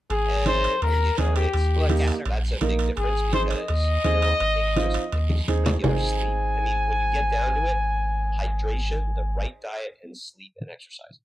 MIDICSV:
0, 0, Header, 1, 5, 480
1, 0, Start_track
1, 0, Key_signature, -4, "major"
1, 0, Tempo, 357782
1, 138, Time_signature, 4, 2, 24, 8
1, 14088, End_track
2, 0, Start_track
2, 0, Title_t, "Trumpet"
2, 0, Program_c, 0, 56
2, 142, Note_on_c, 0, 68, 88
2, 587, Note_off_c, 0, 68, 0
2, 627, Note_on_c, 0, 72, 105
2, 1071, Note_off_c, 0, 72, 0
2, 1101, Note_on_c, 0, 70, 94
2, 1548, Note_off_c, 0, 70, 0
2, 1584, Note_on_c, 0, 68, 82
2, 1806, Note_off_c, 0, 68, 0
2, 1829, Note_on_c, 0, 67, 84
2, 2734, Note_off_c, 0, 67, 0
2, 3998, Note_on_c, 0, 68, 90
2, 4441, Note_off_c, 0, 68, 0
2, 4478, Note_on_c, 0, 72, 95
2, 4585, Note_off_c, 0, 72, 0
2, 4718, Note_on_c, 0, 75, 114
2, 7305, Note_off_c, 0, 75, 0
2, 7833, Note_on_c, 0, 80, 87
2, 12686, Note_off_c, 0, 80, 0
2, 14088, End_track
3, 0, Start_track
3, 0, Title_t, "Upright piano"
3, 0, Program_c, 1, 0
3, 614, Note_on_c, 1, 60, 71
3, 621, Note_on_c, 1, 63, 66
3, 627, Note_on_c, 1, 68, 77
3, 953, Note_off_c, 1, 60, 0
3, 957, Note_off_c, 1, 63, 0
3, 959, Note_off_c, 1, 68, 0
3, 1576, Note_on_c, 1, 60, 68
3, 1581, Note_on_c, 1, 63, 62
3, 1586, Note_on_c, 1, 68, 68
3, 1915, Note_off_c, 1, 60, 0
3, 1918, Note_off_c, 1, 63, 0
3, 1920, Note_off_c, 1, 68, 0
3, 2534, Note_on_c, 1, 58, 86
3, 2541, Note_on_c, 1, 63, 76
3, 2547, Note_on_c, 1, 67, 94
3, 2876, Note_off_c, 1, 58, 0
3, 2879, Note_off_c, 1, 63, 0
3, 2882, Note_off_c, 1, 67, 0
3, 3501, Note_on_c, 1, 58, 81
3, 3506, Note_on_c, 1, 63, 71
3, 3512, Note_on_c, 1, 70, 88
3, 3841, Note_off_c, 1, 58, 0
3, 3843, Note_off_c, 1, 63, 0
3, 3846, Note_off_c, 1, 70, 0
3, 4461, Note_on_c, 1, 60, 76
3, 4464, Note_on_c, 1, 63, 62
3, 4470, Note_on_c, 1, 68, 80
3, 4802, Note_off_c, 1, 60, 0
3, 4804, Note_off_c, 1, 63, 0
3, 4807, Note_off_c, 1, 68, 0
3, 5422, Note_on_c, 1, 60, 78
3, 5428, Note_on_c, 1, 63, 70
3, 5431, Note_on_c, 1, 68, 84
3, 5764, Note_off_c, 1, 60, 0
3, 5766, Note_off_c, 1, 63, 0
3, 5768, Note_off_c, 1, 68, 0
3, 6385, Note_on_c, 1, 60, 86
3, 6389, Note_on_c, 1, 63, 76
3, 6395, Note_on_c, 1, 65, 94
3, 6726, Note_off_c, 1, 60, 0
3, 6728, Note_off_c, 1, 63, 0
3, 6731, Note_off_c, 1, 65, 0
3, 7349, Note_on_c, 1, 60, 77
3, 7356, Note_on_c, 1, 63, 74
3, 7359, Note_on_c, 1, 68, 81
3, 7688, Note_off_c, 1, 60, 0
3, 7691, Note_off_c, 1, 63, 0
3, 7693, Note_off_c, 1, 68, 0
3, 7807, Note_on_c, 1, 60, 73
3, 7835, Note_on_c, 1, 63, 62
3, 7863, Note_on_c, 1, 68, 78
3, 13220, Note_off_c, 1, 60, 0
3, 13249, Note_off_c, 1, 63, 0
3, 13277, Note_off_c, 1, 68, 0
3, 14088, End_track
4, 0, Start_track
4, 0, Title_t, "Sub bass"
4, 0, Program_c, 2, 38
4, 133, Note_on_c, 2, 32, 101
4, 905, Note_off_c, 2, 32, 0
4, 1099, Note_on_c, 2, 39, 92
4, 1484, Note_off_c, 2, 39, 0
4, 1584, Note_on_c, 2, 39, 97
4, 1968, Note_off_c, 2, 39, 0
4, 2064, Note_on_c, 2, 39, 105
4, 2833, Note_off_c, 2, 39, 0
4, 3027, Note_on_c, 2, 34, 88
4, 3411, Note_off_c, 2, 34, 0
4, 3503, Note_on_c, 2, 34, 99
4, 3890, Note_off_c, 2, 34, 0
4, 3987, Note_on_c, 2, 32, 105
4, 4758, Note_off_c, 2, 32, 0
4, 4954, Note_on_c, 2, 39, 89
4, 5338, Note_off_c, 2, 39, 0
4, 5433, Note_on_c, 2, 39, 96
4, 5817, Note_off_c, 2, 39, 0
4, 5910, Note_on_c, 2, 32, 108
4, 6680, Note_off_c, 2, 32, 0
4, 6875, Note_on_c, 2, 39, 83
4, 7259, Note_off_c, 2, 39, 0
4, 7353, Note_on_c, 2, 39, 90
4, 7738, Note_off_c, 2, 39, 0
4, 7837, Note_on_c, 2, 32, 89
4, 12688, Note_off_c, 2, 32, 0
4, 14088, End_track
5, 0, Start_track
5, 0, Title_t, "Drums"
5, 135, Note_on_c, 9, 63, 31
5, 135, Note_on_c, 9, 74, 65
5, 138, Note_on_c, 9, 65, 61
5, 269, Note_off_c, 9, 74, 0
5, 270, Note_off_c, 9, 63, 0
5, 272, Note_off_c, 9, 65, 0
5, 614, Note_on_c, 9, 63, 81
5, 616, Note_on_c, 9, 65, 65
5, 619, Note_on_c, 9, 73, 62
5, 748, Note_off_c, 9, 63, 0
5, 750, Note_off_c, 9, 65, 0
5, 753, Note_off_c, 9, 73, 0
5, 858, Note_on_c, 9, 73, 63
5, 862, Note_on_c, 9, 65, 65
5, 992, Note_off_c, 9, 73, 0
5, 996, Note_off_c, 9, 65, 0
5, 1100, Note_on_c, 9, 65, 60
5, 1101, Note_on_c, 9, 74, 71
5, 1105, Note_on_c, 9, 63, 32
5, 1234, Note_off_c, 9, 65, 0
5, 1235, Note_off_c, 9, 74, 0
5, 1239, Note_off_c, 9, 63, 0
5, 1580, Note_on_c, 9, 73, 64
5, 1584, Note_on_c, 9, 63, 79
5, 1584, Note_on_c, 9, 65, 66
5, 1714, Note_off_c, 9, 73, 0
5, 1718, Note_off_c, 9, 63, 0
5, 1718, Note_off_c, 9, 65, 0
5, 1820, Note_on_c, 9, 65, 67
5, 1821, Note_on_c, 9, 73, 62
5, 1955, Note_off_c, 9, 65, 0
5, 1956, Note_off_c, 9, 73, 0
5, 2059, Note_on_c, 9, 65, 63
5, 2064, Note_on_c, 9, 74, 70
5, 2066, Note_on_c, 9, 63, 34
5, 2193, Note_off_c, 9, 65, 0
5, 2198, Note_off_c, 9, 74, 0
5, 2200, Note_off_c, 9, 63, 0
5, 2540, Note_on_c, 9, 63, 79
5, 2542, Note_on_c, 9, 65, 68
5, 2545, Note_on_c, 9, 73, 67
5, 2674, Note_off_c, 9, 63, 0
5, 2676, Note_off_c, 9, 65, 0
5, 2679, Note_off_c, 9, 73, 0
5, 2785, Note_on_c, 9, 65, 66
5, 2785, Note_on_c, 9, 73, 59
5, 2919, Note_off_c, 9, 65, 0
5, 2919, Note_off_c, 9, 73, 0
5, 3024, Note_on_c, 9, 74, 66
5, 3025, Note_on_c, 9, 63, 34
5, 3026, Note_on_c, 9, 65, 63
5, 3158, Note_off_c, 9, 74, 0
5, 3159, Note_off_c, 9, 63, 0
5, 3160, Note_off_c, 9, 65, 0
5, 3501, Note_on_c, 9, 65, 68
5, 3503, Note_on_c, 9, 73, 63
5, 3509, Note_on_c, 9, 63, 76
5, 3635, Note_off_c, 9, 65, 0
5, 3637, Note_off_c, 9, 73, 0
5, 3643, Note_off_c, 9, 63, 0
5, 3740, Note_on_c, 9, 73, 69
5, 3743, Note_on_c, 9, 65, 68
5, 3875, Note_off_c, 9, 73, 0
5, 3877, Note_off_c, 9, 65, 0
5, 3981, Note_on_c, 9, 74, 68
5, 3985, Note_on_c, 9, 65, 63
5, 3987, Note_on_c, 9, 63, 30
5, 4115, Note_off_c, 9, 74, 0
5, 4119, Note_off_c, 9, 65, 0
5, 4121, Note_off_c, 9, 63, 0
5, 4464, Note_on_c, 9, 73, 67
5, 4466, Note_on_c, 9, 65, 67
5, 4467, Note_on_c, 9, 63, 81
5, 4598, Note_off_c, 9, 73, 0
5, 4600, Note_off_c, 9, 65, 0
5, 4601, Note_off_c, 9, 63, 0
5, 4704, Note_on_c, 9, 65, 66
5, 4706, Note_on_c, 9, 73, 65
5, 4838, Note_off_c, 9, 65, 0
5, 4841, Note_off_c, 9, 73, 0
5, 4942, Note_on_c, 9, 65, 64
5, 4946, Note_on_c, 9, 74, 67
5, 4947, Note_on_c, 9, 63, 31
5, 5076, Note_off_c, 9, 65, 0
5, 5081, Note_off_c, 9, 74, 0
5, 5082, Note_off_c, 9, 63, 0
5, 5426, Note_on_c, 9, 65, 63
5, 5427, Note_on_c, 9, 63, 79
5, 5430, Note_on_c, 9, 73, 64
5, 5560, Note_off_c, 9, 65, 0
5, 5562, Note_off_c, 9, 63, 0
5, 5564, Note_off_c, 9, 73, 0
5, 5666, Note_on_c, 9, 65, 69
5, 5672, Note_on_c, 9, 73, 64
5, 5800, Note_off_c, 9, 65, 0
5, 5806, Note_off_c, 9, 73, 0
5, 5905, Note_on_c, 9, 63, 32
5, 5907, Note_on_c, 9, 65, 60
5, 5909, Note_on_c, 9, 74, 67
5, 6039, Note_off_c, 9, 63, 0
5, 6042, Note_off_c, 9, 65, 0
5, 6043, Note_off_c, 9, 74, 0
5, 6390, Note_on_c, 9, 63, 80
5, 6393, Note_on_c, 9, 65, 64
5, 6395, Note_on_c, 9, 73, 66
5, 6524, Note_off_c, 9, 63, 0
5, 6527, Note_off_c, 9, 65, 0
5, 6529, Note_off_c, 9, 73, 0
5, 6631, Note_on_c, 9, 73, 68
5, 6632, Note_on_c, 9, 65, 65
5, 6765, Note_off_c, 9, 73, 0
5, 6767, Note_off_c, 9, 65, 0
5, 6873, Note_on_c, 9, 63, 33
5, 6875, Note_on_c, 9, 65, 59
5, 6875, Note_on_c, 9, 74, 67
5, 7007, Note_off_c, 9, 63, 0
5, 7009, Note_off_c, 9, 65, 0
5, 7009, Note_off_c, 9, 74, 0
5, 7109, Note_on_c, 9, 63, 74
5, 7243, Note_off_c, 9, 63, 0
5, 7351, Note_on_c, 9, 63, 65
5, 7355, Note_on_c, 9, 65, 62
5, 7361, Note_on_c, 9, 73, 67
5, 7485, Note_off_c, 9, 63, 0
5, 7489, Note_off_c, 9, 65, 0
5, 7495, Note_off_c, 9, 73, 0
5, 7591, Note_on_c, 9, 65, 68
5, 7595, Note_on_c, 9, 64, 71
5, 7599, Note_on_c, 9, 73, 64
5, 7725, Note_off_c, 9, 65, 0
5, 7729, Note_off_c, 9, 64, 0
5, 7733, Note_off_c, 9, 73, 0
5, 7831, Note_on_c, 9, 64, 92
5, 7834, Note_on_c, 9, 66, 90
5, 7841, Note_on_c, 9, 74, 94
5, 7966, Note_off_c, 9, 64, 0
5, 7969, Note_off_c, 9, 66, 0
5, 7975, Note_off_c, 9, 74, 0
5, 14088, End_track
0, 0, End_of_file